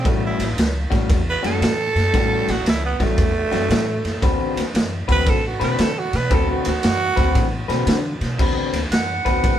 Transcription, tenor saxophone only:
0.08 0.24 A3 medium
0.26 0.53 E4 medium
1.30 1.45 B4 medium
1.46 2.52 A4 loud
2.51 2.67 F#4 loud
2.69 2.85 E4 loud
2.86 3.05 B3 loud
3.04 4.55 A3 loud
5.12 5.31 B4 loud
5.30 5.45 A4 loud
5.47 5.62 F#4 medium
5.64 5.83 B4 medium
5.81 6.00 A4 medium
5.99 6.18 F#4 loud
6.16 6.36 B4 medium
6.34 6.50 A4 medium
6.51 6.67 F#4 medium
6.69 7.68 F#4 loud

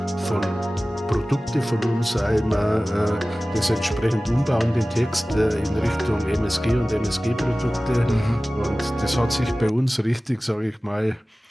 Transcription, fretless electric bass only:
0.00 1.07 F#2 medium
1.47 2.12 A#2 medium
2.17 2.45 C#2 medium
2.51 3.86 F2 loud
4.25 5.25 F2 medium
5.30 6.69 D#2 medium
6.69 6.98 C#2 medium
7.04 7.33 F#2 medium
7.40 8.04 A#1 medium
8.08 9.43 C#2 medium

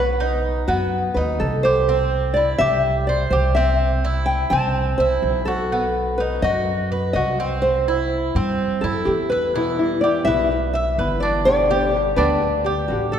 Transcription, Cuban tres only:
0.00 0.19 B3 medium
0.20 0.67 D#4 medium
0.68 1.15 B3 medium
1.17 1.63 D#4 medium
1.65 1.88 G4 medium
1.89 2.35 C4 medium
2.37 2.60 E4 medium
2.61 3.07 G4 medium
3.09 3.32 C5 medium
3.33 3.56 G4 medium
3.56 4.03 C4 medium
4.05 4.51 E4 medium
4.53 4.99 C4 medium
5.00 5.47 E4 medium
5.48 5.71 F#4 medium
5.72 6.19 B3 medium
6.20 6.43 D#4 medium
6.44 6.91 F#4 medium
6.92 7.15 B4 medium
7.16 7.39 F#4 medium
7.40 7.86 C4 medium
7.88 8.34 E4 medium
8.36 8.82 C4 medium
8.84 9.30 E4 medium
9.32 9.55 B4 medium
9.56 10.02 E4 medium
10.04 10.27 G4 medium
10.27 10.74 B4 medium
10.75 10.98 E5 medium
10.99 11.22 B4 medium
11.23 11.69 D4 medium
11.71 12.17 G4 medium
12.18 12.64 D4 medium
12.66 13.13 G4 medium
13.13 13.18 A4 medium

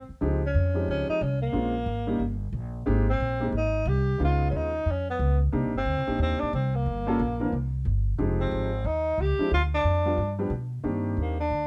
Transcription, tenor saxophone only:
0.00 0.10 C4 medium
0.46 0.87 C#4 medium
0.90 1.08 C#4 medium
1.10 1.24 D#4 medium
1.23 1.41 C#4 medium
1.42 2.37 A#3 medium
3.10 3.51 C4 loud
3.57 3.90 D#4 medium
3.88 4.21 G4 medium
4.24 4.48 F4 medium
4.50 4.58 C#4 medium
4.57 4.93 D#4 medium
4.91 5.09 C#4 medium
5.10 5.40 B3 medium
5.78 6.18 C4 loud
6.22 6.42 C4 loud
6.40 6.53 D4 medium
6.54 6.77 C4 medium
6.75 7.74 A#3 medium
8.41 8.88 C4 loud
8.86 9.22 D#4 medium
9.21 9.53 G4 loud
9.54 9.63 F4 medium
9.74 10.36 D4 medium
11.21 11.39 A#3 medium
11.40 11.67 D4 medium

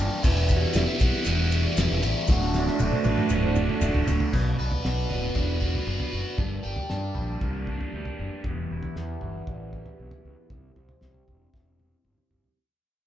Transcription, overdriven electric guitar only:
0.00 0.23 G3 medium
0.00 0.23 A#3 medium
0.00 0.22 D4 medium
0.00 0.22 G4 medium
0.23 1.00 E2 loud
0.23 1.00 B2 loud
0.23 0.72 E3 loud
0.23 0.74 G3 loud
0.23 0.75 B3 loud
0.23 0.75 E4 loud
0.73 1.01 E3 medium
0.73 1.00 G3 loud
0.73 0.99 B3 loud
0.73 0.98 E4 medium
0.99 1.25 E3 medium
0.99 1.26 G3 medium
0.99 1.27 B3 medium
0.99 1.27 E4 medium
1.24 2.02 E2 medium
1.24 2.02 B2 medium
1.24 1.75 E3 medium
1.24 1.76 G3 medium
1.24 1.77 B3 loud
1.24 1.79 E4 medium
1.76 2.04 E3 medium
1.76 2.03 G3 medium
1.76 2.02 B3 medium
1.76 2.01 E4 medium
2.02 2.28 E3 medium
2.02 2.27 G3 medium
2.02 2.27 B3 medium
2.02 2.26 E4 medium
2.28 3.05 D2 medium
2.28 2.77 A2 loud
2.28 2.79 D3 loud
2.28 2.80 A3 loud
2.28 2.81 F#4 loud
2.79 3.28 A2 medium
2.79 3.07 D3 medium
2.79 3.06 A3 medium
2.79 3.04 F#4 loud
3.05 3.30 D3 medium
3.05 3.30 A3 medium
3.05 3.31 F#4 medium
3.29 4.06 D2 medium
3.29 3.79 A2 medium
3.29 3.80 D3 medium
3.29 3.81 A3 medium
3.29 3.82 F#4 loud
3.80 4.30 A2 medium
3.80 4.08 D3 medium
3.80 4.06 A3 medium
3.80 4.05 F#4 medium
4.06 4.32 D3 medium
4.06 4.31 A3 medium
4.06 4.30 F#4 medium
4.33 5.61 B2 medium
4.59 5.84 B4 medium
4.84 5.59 F#4 medium
5.09 6.38 B3 medium
5.35 6.38 D4 medium
5.60 6.11 F#4 medium
5.85 6.37 B4 medium
6.12 6.38 F#4 medium
6.37 7.66 G2 medium
6.63 7.94 G4 medium
6.89 7.68 D4 medium
7.15 9.22 G3 medium
7.42 8.44 A#3 medium
7.69 8.19 D4 medium
7.95 8.72 G4 medium
8.20 8.45 D4 medium
8.46 9.74 E2 medium
8.72 10.00 E4 medium
8.97 9.73 B3 medium
9.23 11.28 E3 medium
9.48 11.53 G3 medium
9.75 10.24 B3 medium
10.00 10.77 E4 medium
10.25 10.50 B3 medium
10.51 11.79 C3 medium
10.78 12.03 C5 medium
11.02 11.76 G4 medium
11.28 12.56 C4 medium
11.53 12.56 E4 medium
11.78 12.29 G4 medium
12.04 12.56 C5 medium
12.31 12.56 G4 medium

